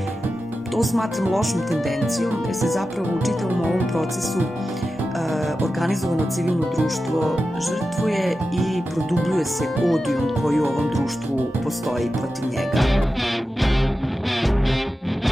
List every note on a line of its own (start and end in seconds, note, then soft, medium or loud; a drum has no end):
0.00 0.20 D3 medium
0.06 0.21 A2 medium
0.06 0.47 D4 medium
0.06 0.48 F4 medium
0.06 0.48 A#4 medium
0.06 0.22 A#4 soft
0.06 0.22 D5 soft
0.06 0.21 G5 medium
0.06 pandeiro medium
0.23 0.61 A#2 medium
0.23 0.80 A#2 medium
0.23 0.37 D4 medium
0.23 0.38 A#4 medium
0.23 0.38 D5 medium
0.23 0.37 F5 medium
0.23 pandeiro medium
0.39 0.51 A#4 soft
0.39 0.52 D5 soft
0.39 0.52 F5 soft
0.39 pandeiro soft
0.52 0.81 A#3 medium
0.52 0.81 D4 medium
0.52 0.81 F4 medium
0.52 muted cavaquinho stroke soft
0.52 pandeiro medium
0.66 0.79 A#2 medium
0.66 0.97 A#4 medium
0.66 0.96 D5 medium
0.66 0.96 F5 medium
0.66 pandeiro medium
0.82 1.20 A#2 medium
0.82 1.39 F3 medium
0.82 pandeiro medium
0.98 1.38 A#3 medium
0.98 1.38 D4 medium
0.98 1.38 F4 medium
0.98 1.11 A#4 soft
0.98 1.11 D5 soft
0.98 1.12 F5 soft
0.98 pandeiro soft
1.11 1.26 D4 soft
1.11 1.26 A#4 medium
1.11 1.27 C5 medium
1.11 1.25 D5 medium
1.11 1.24 F5 medium
1.11 pandeiro medium
1.25 1.39 A#2 medium
1.25 1.45 A4 medium
1.25 1.41 A#4 medium
1.25 1.41 D5 medium
1.25 1.40 F5 medium
1.25 pandeiro medium
1.42 1.93 A#2 medium
1.42 1.99 A#2 medium
1.42 1.81 A#3 medium
1.42 1.56 D4 medium
1.42 1.81 D4 medium
1.42 1.81 F4 medium
1.42 1.56 A#4 medium
1.42 1.60 A#4 medium
1.42 1.56 D5 medium
1.42 1.56 F5 medium
1.42 pandeiro medium
1.57 1.70 A#4 soft
1.57 1.73 C5 medium
1.57 1.70 D5 soft
1.57 1.70 F5 soft
1.57 pandeiro soft
1.71 1.87 D5 medium
1.71 muted cavaquinho stroke soft
1.71 pandeiro medium
1.85 2.15 A#4 soft
1.85 2.15 D5 medium
1.85 2.04 D#5 loud
1.85 2.15 F5 medium
1.85 pandeiro medium
2.01 2.39 A#2 loud
2.01 2.59 F3 medium
2.01 2.30 A#3 medium
2.01 2.30 D4 soft
2.01 2.30 F4 medium
2.01 2.19 D5 medium
2.01 pandeiro medium
2.17 2.29 A#4 soft
2.17 2.32 C5 medium
2.17 2.30 D5 soft
2.17 2.31 F5 soft
2.17 pandeiro soft
2.30 2.45 D4 medium
2.30 2.45 A#4 medium
2.30 2.47 A#4 medium
2.30 2.44 D5 medium
2.30 2.43 F5 medium
2.30 pandeiro medium
2.44 2.58 A#2 medium
2.44 2.86 G3 medium
2.44 2.86 D4 medium
2.44 2.86 F4 medium
2.44 2.64 A4 medium
2.44 2.60 A#4 soft
2.44 2.60 D5 soft
2.44 2.59 F5 soft
2.44 pandeiro medium
2.60 2.99 B2 medium
2.60 3.18 B2 medium
2.60 2.75 F4 medium
2.60 2.75 G4 medium
2.60 2.75 B4 medium
2.60 2.79 B4 medium
2.60 2.76 D5 medium
2.60 pandeiro medium
2.77 2.92 D4 medium
2.77 2.90 G4 soft
2.77 2.90 B4 medium
2.77 2.90 D5 medium
2.77 pandeiro soft
2.90 3.06 F4 medium
2.90 muted cavaquinho stroke soft
2.90 pandeiro medium
3.04 3.18 B2 medium
3.04 3.30 G3 medium
3.04 3.30 D4 medium
3.04 3.31 F4 medium
3.04 3.34 G4 soft
3.04 3.23 A4 medium
3.04 3.34 B4 medium
3.04 3.33 D5 medium
3.04 pandeiro medium
3.21 3.59 B2 medium
3.21 3.77 B2 medium
3.21 3.38 B4 loud
3.21 pandeiro medium
3.36 3.61 G3 medium
3.36 3.61 D4 medium
3.36 3.62 F4 medium
3.36 3.49 G4 soft
3.36 3.52 A4 medium
3.36 3.49 B4 soft
3.36 3.49 D5 soft
3.36 pandeiro soft
3.49 3.64 F4 soft
3.49 3.64 G4 medium
3.49 3.66 G4 medium
3.49 3.63 B4 medium
3.49 3.62 D5 medium
3.49 pandeiro medium
3.63 3.77 B2 medium
3.63 3.75 G3 medium
3.63 3.75 D4 medium
3.63 3.75 F4 medium
3.63 3.82 F#4 medium
3.63 3.79 G4 medium
3.63 3.79 B4 medium
3.63 3.78 D5 medium
3.63 pandeiro medium
3.80 4.37 B2 medium
3.80 4.31 B2 medium
3.80 4.08 G3 medium
3.80 4.08 D4 medium
3.80 3.94 F4 medium
3.80 4.09 F4 medium
3.80 5.00 F4 medium
3.80 3.94 G4 medium
3.80 3.94 B4 medium
3.80 3.95 D5 medium
3.80 pandeiro medium
3.96 4.08 G4 soft
3.96 4.08 B4 soft
3.96 4.09 D5 soft
3.96 pandeiro soft
4.09 muted cavaquinho stroke soft
4.09 pandeiro medium
4.23 4.49 G3 medium
4.23 4.50 D4 medium
4.23 4.50 F4 medium
4.23 4.53 G4 medium
4.23 4.53 B4 medium
4.23 4.52 D5 medium
4.23 pandeiro medium
4.39 4.78 B2 loud
4.39 4.96 B2 medium
4.39 pandeiro medium
4.55 4.95 G3 medium
4.55 4.95 D4 medium
4.55 4.96 F4 medium
4.55 4.68 G4 soft
4.55 4.68 B4 soft
4.55 4.68 D5 medium
4.55 pandeiro soft
4.68 4.83 F4 medium
4.68 4.83 G4 medium
4.68 4.82 B4 medium
4.68 4.81 D5 medium
4.68 pandeiro medium
4.82 4.96 B2 medium
4.82 4.98 G4 soft
4.82 4.98 B4 soft
4.82 4.97 D5 soft
4.82 pandeiro medium
4.99 5.37 C3 medium
4.99 5.56 C3 medium
4.99 5.17 G3 medium
4.99 5.17 C4 medium
4.99 5.13 E4 medium
4.99 5.18 E4 medium
4.99 5.13 G4 medium
4.99 5.14 C5 medium
4.99 5.13 E5 medium
4.99 pandeiro medium
5.14 5.28 G4 soft
5.14 5.28 C5 soft
5.14 5.28 E5 soft
5.14 pandeiro soft
5.28 5.59 G3 medium
5.28 5.69 C4 medium
5.28 5.70 E4 medium
5.28 muted cavaquinho stroke soft
5.28 pandeiro medium
5.42 5.56 C3 medium
5.42 5.73 G4 medium
5.42 5.72 C5 medium
5.42 5.72 E5 medium
5.42 pandeiro medium
5.59 5.97 C3 medium
5.59 5.74 G3 medium
5.59 pandeiro medium
5.75 6.15 G3 medium
5.75 6.15 C4 medium
5.75 6.15 E4 medium
5.75 5.87 G4 soft
5.75 5.88 C5 soft
5.75 5.88 E5 medium
5.75 pandeiro soft
5.88 6.02 E4 medium
5.88 6.02 G4 medium
5.88 6.02 C5 medium
5.88 6.00 E5 medium
5.88 pandeiro medium
6.02 6.15 C3 medium
6.02 6.17 G4 medium
6.02 6.17 C5 medium
6.02 6.16 E5 medium
6.02 pandeiro medium
6.18 6.70 C3 loud
6.18 6.76 C3 medium
6.18 6.57 G3 medium
6.18 6.58 C4 medium
6.18 6.32 E4 medium
6.18 6.58 E4 medium
6.18 6.32 G4 medium
6.18 6.33 C5 medium
6.18 6.32 E5 medium
6.18 pandeiro medium
6.34 6.46 G4 soft
6.34 6.47 C5 soft
6.34 6.47 E5 medium
6.34 pandeiro soft
6.47 muted cavaquinho stroke soft
6.47 pandeiro medium
6.61 6.92 G4 soft
6.61 6.80 B4 medium
6.61 6.91 C5 medium
6.61 6.91 E5 medium
6.61 pandeiro medium
6.78 7.16 C3 loud
6.78 7.06 G3 medium
6.78 7.07 C4 medium
6.78 7.07 E4 medium
6.78 6.96 C5 medium
6.78 pandeiro medium
6.93 7.06 G4 soft
6.93 7.09 A4 medium
6.93 7.07 C5 soft
6.93 7.07 E5 soft
6.93 pandeiro soft
7.07 7.21 E4 medium
7.07 7.23 G4 medium
7.07 7.21 G4 medium
7.07 7.21 C5 medium
7.07 7.20 E5 medium
7.07 pandeiro medium
7.21 7.34 E3 medium
7.21 7.62 A3 medium
7.21 7.62 C4 medium
7.21 7.63 G4 medium
7.21 7.37 G4 soft
7.21 7.39 A#4 medium
7.21 7.36 C5 soft
7.21 7.36 E5 medium
7.21 pandeiro medium
7.37 7.76 F3 medium
7.37 7.95 F3 medium
7.37 7.52 G4 medium
7.37 7.55 A4 medium
7.37 7.51 A4 medium
7.37 7.52 F5 medium
7.37 7.51 A5 medium
7.37 pandeiro medium
7.52 7.65 G4 soft
7.52 7.67 A#4 medium
7.52 7.65 F5 soft
7.52 7.66 A5 medium
7.52 pandeiro soft
7.66 7.95 A3 medium
7.66 7.95 C4 medium
7.66 7.95 G4 medium
7.66 7.82 C5 medium
7.66 muted cavaquinho stroke soft
7.66 pandeiro medium
7.80 7.94 F3 medium
7.80 8.10 G4 medium
7.80 8.41 D5 medium
7.80 8.10 F5 medium
7.80 8.10 A5 medium
7.80 pandeiro medium
7.97 8.54 C3 medium
7.97 8.35 F3 medium
7.97 pandeiro medium
8.11 8.52 A3 medium
8.11 8.53 C4 medium
8.11 8.25 G4 soft
8.11 8.53 G4 medium
8.11 8.26 F5 soft
8.11 8.25 A5 soft
8.11 pandeiro soft
8.25 8.40 G4 medium
8.25 8.40 A4 medium
8.25 8.39 F5 medium
8.25 8.38 A5 medium
8.25 pandeiro medium
8.39 8.53 F3 medium
8.39 8.55 G4 medium
8.39 8.55 F5 medium
8.39 8.54 A5 medium
8.39 pandeiro medium
8.56 9.13 F3 medium
8.56 8.82 F3 medium
8.56 9.12 A3 medium
8.56 9.12 C4 medium
8.56 8.71 G4 medium
8.56 9.12 G4 medium
8.56 8.70 A4 medium
8.56 8.71 F5 medium
8.56 8.71 A5 medium
8.56 pandeiro medium
8.72 8.85 G4 soft
8.72 8.85 F5 soft
8.72 8.86 A5 soft
8.72 pandeiro soft
8.86 9.13 D#3 medium
8.86 muted cavaquinho stroke soft
8.86 pandeiro medium
8.99 9.30 G4 soft
8.99 9.29 F5 medium
8.99 9.29 A5 medium
8.99 pandeiro medium
9.16 9.73 C3 medium
9.16 9.43 D3 medium
9.16 9.57 A3 medium
9.16 9.57 C4 medium
9.16 9.57 G4 medium
9.16 9.34 C5 medium
9.16 pandeiro medium
9.31 9.47 F4 medium
9.31 9.44 G4 soft
9.31 9.45 F5 soft
9.31 9.45 A5 soft
9.31 pandeiro soft
9.45 9.72 C3 medium
9.45 9.59 G4 medium
9.45 9.59 A4 medium
9.45 9.61 A4 medium
9.45 9.59 F5 medium
9.45 9.58 A5 medium
9.45 pandeiro medium
9.59 10.00 D4 medium
9.59 10.00 F4 medium
9.59 9.75 G4 soft
9.59 9.78 C5 medium
9.59 10.01 C5 medium
9.59 9.74 F5 soft
9.59 9.74 A5 medium
9.59 pandeiro medium
9.75 10.13 A#2 medium
9.75 10.33 A#3 medium
9.75 9.89 D4 medium
9.75 9.90 A#4 medium
9.75 9.90 C5 medium
9.75 9.93 D5 medium
9.75 9.90 D5 medium
9.75 pandeiro medium
9.91 10.04 A#4 soft
9.91 10.04 C5 soft
9.91 10.04 D5 soft
9.91 10.07 D#5 medium
9.91 pandeiro soft
10.05 10.33 D4 medium
10.05 10.33 F4 medium
10.05 10.21 C5 medium
10.05 10.34 C5 medium
10.05 muted cavaquinho stroke soft
10.05 pandeiro medium
10.18 10.32 A#2 medium
10.18 10.49 A#4 medium
10.18 10.37 B4 medium
10.18 10.49 C5 medium
10.18 10.48 D5 medium
10.18 pandeiro medium
10.35 10.73 A#2 loud
10.35 10.92 F3 medium
10.35 11.25 A#4 loud
10.35 pandeiro medium
10.51 10.90 D4 medium
10.51 10.91 F4 medium
10.51 10.64 A#4 soft
10.51 10.91 C5 medium
10.51 10.65 C5 soft
10.51 10.64 D5 soft
10.51 pandeiro soft
10.65 10.79 D4 medium
10.65 10.79 A#4 medium
10.65 10.79 C5 medium
10.65 10.77 D5 medium
10.65 pandeiro medium
10.78 10.91 A#2 medium
10.78 10.94 A#4 medium
10.78 10.94 C5 medium
10.78 10.93 D5 medium
10.78 pandeiro medium
10.95 11.45 A#2 medium
10.95 11.51 A#3 medium
10.95 11.33 D4 medium
10.95 11.09 D4 medium
10.95 11.33 F4 medium
10.95 11.09 A#4 medium
10.95 11.33 C5 medium
10.95 11.09 C5 medium
10.95 11.09 D5 medium
10.95 pandeiro medium
11.11 11.23 A#4 soft
11.11 11.23 C5 soft
11.11 11.23 D5 soft
11.11 pandeiro soft
11.24 muted cavaquinho stroke soft
11.24 pandeiro medium
11.37 11.68 A#4 soft
11.37 11.68 C5 medium
11.37 11.67 D5 medium
11.37 pandeiro medium
11.54 11.92 A#2 loud
11.54 12.11 F3 medium
11.54 11.82 D4 medium
11.54 11.82 F4 medium
11.54 11.83 C5 medium
11.54 pandeiro medium
11.69 11.83 A#4 soft
11.69 11.83 C5 medium
11.69 11.83 D5 medium
11.69 pandeiro soft
11.83 11.97 D4 medium
11.83 11.98 A#4 medium
11.83 11.97 C5 medium
11.83 11.96 D5 medium
11.83 pandeiro medium
11.97 12.11 A#2 medium
11.97 12.38 D#4 medium
11.97 12.38 G4 medium
11.97 12.13 A#4 soft
11.97 12.12 C5 soft
11.97 12.12 D5 soft
11.97 12.39 D5 medium
11.97 pandeiro medium
12.13 12.52 C3 medium
12.13 12.70 C4 medium
12.13 12.27 D#4 medium
12.13 12.28 G4 medium
12.13 12.28 C5 medium
12.13 12.28 D5 medium
12.13 pandeiro medium
12.29 12.42 G4 soft
12.29 12.42 C5 soft
12.29 12.42 D5 soft
12.29 pandeiro soft
12.42 12.53 D#4 medium
12.42 12.53 G4 medium
12.42 12.53 D5 medium
12.42 muted cavaquinho stroke soft
12.42 pandeiro medium
12.56 12.70 C3 medium
12.56 12.83 D#4 medium
12.56 12.87 G4 medium
12.56 12.83 G4 medium
12.56 12.86 C5 medium
12.56 12.86 D5 medium
12.56 12.75 D5 medium
12.56 12.83 D5 medium
12.56 pandeiro medium
12.73 13.04 C3 medium
12.73 13.04 G3 medium
12.73 12.91 D#5 medium
12.73 pandeiro medium
12.88 13.04 D#4 medium
12.88 13.04 G4 medium
12.88 13.01 G4 soft
12.88 13.01 C5 soft
12.88 13.02 D5 soft
12.88 13.03 D5 medium
12.88 13.04 D5 medium
12.88 pandeiro soft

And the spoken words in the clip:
To smatram lošom tendencijom jer se zapravo u čitavom ovom procesu organizovano civilno društvo žrtvuje i produbljuje se odijum koji u ovom društvu postoji protiv njega.